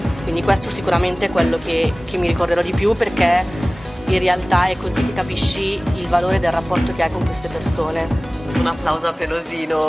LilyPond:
<<
  \new Staff \with { instrumentName = "Detuned saw bass" } { \clef bass \time 4/4 \tempo 4 = 134 r16 gis,,16 gis,,16 gis,,16 r16 fis,,16 gis,,16 gis,,16 r16 gis,,16 gis,,16 gis,,16 r16 gis,,16 gis,,16 gis,,16 | r16 gis,,16 gis,,16 gis,,16 r16 fis,,16 gis,,16 gis,,16 r16 gis,,16 gis,,16 gis,,16 r16 gis,,16 gis,,16 gis,,16 | r16 gis,,16 gis,,16 gis,,16 r16 fis,,16 gis,,16 gis,,16 r16 gis,,16 gis,,16 gis,,16 r16 gis,,16 gis,,16 gis,,16 | r16 gis,,16 gis,,16 gis,,16 r16 fis,,16 gis,,16 gis,,16 r16 gis,,16 gis,,16 gis,,16 r16 gis,,16 gis,,16 gis,,16 |
r16 gis,,16 gis,,16 gis,,16 r16 fis,,16 gis,,16 gis,,16 r16 gis,,16 gis,,16 gis,,16 r16 gis,,16 gis,,16 gis,,16 | }
  \new DrumStaff \with { instrumentName = "Drums" } \drummode { \time 4/4 <hh bd>16 sn16 <hh hho>16 hh16 <hh bd sn>16 hh16 <hh hho>16 <hh sn>16 <hh bd>16 hh16 <hh hho>16 hh16 <hh bd sn>16 sn16 <hh hho sn>16 hh16 | <hh bd>16 sn16 <hh hho>16 hh16 <hh bd sn>8 <hh hho>16 hh16 <hh bd sn>16 <hho sn>16 <hh hho sn>16 <hh sn>16 <hh bd sn>16 <hh sn>16 <hh hho sn>32 <hh sn>32 <hh sn>32 <hh sn>32 | <cymc hh bd>16 sn16 <hh hho>16 hh16 <hh bd sn>16 hh16 <hh hho>16 <hh sn>16 <hh bd>16 hh16 <hh hho>16 hh16 <hh bd sn>16 sn16 <hh hho sn>16 hh16 | <hh bd>16 sn16 <hh hho>16 hh16 <hh bd sn>8 <hh hho>16 hh16 <hh bd>16 hho16 <hh hho>16 hh16 <hh bd sn>16 hh16 <hh hho>16 <hh sn>16 |
<hh bd>16 sn16 <hh hho>16 hh16 <hh bd sn>16 hh16 <hh hho>16 <hh sn>16 <hh bd>16 hh16 <hh hho>16 hh16 <hh bd sn>16 sn16 <hh hho sn>16 hh16 | }
>>